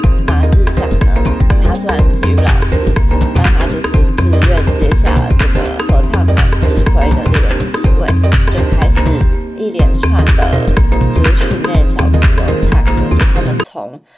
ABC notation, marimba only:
X:1
M:4/4
L:1/16
Q:"Swing 16ths" 1/4=123
K:Bbmix
V:1 name="Marimba"
C z C z G z B z B, B, C G, z G, z B | C z C z G z B z B, B, z C z G z E | C z C z G z B z B, B, z C z G z E | C z C z G z B z B, B, z C z G z E |
C z C z G z B z B, B, z G z4 | C z C z G z B z B, B, z C z G z E | C z C z G z B z B, B, z C z G z E |]